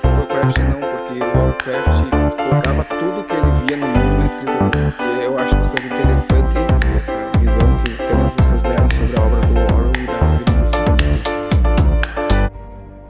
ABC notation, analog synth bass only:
X:1
M:4/4
L:1/16
Q:1/4=115
K:Ddor
V:1 name="Analog synth bass" clef=bass
C,,2 z C, C,,2 z4 C,,2 z2 _E,,2 | D,,2 z D, D,,2 z4 D,,2 z2 G,,,2- | G,,,2 z G,, D,,2 z4 G,,,2 z2 _D,,2 | C,,2 z C, C,,2 z4 C,,2 z2 _D,,2 |
C,,2 z C, C,,2 z4 C,,2 z2 _E,,2 | D,,2 z D, D,,2 z4 D,,2 z2 G,,,2 |]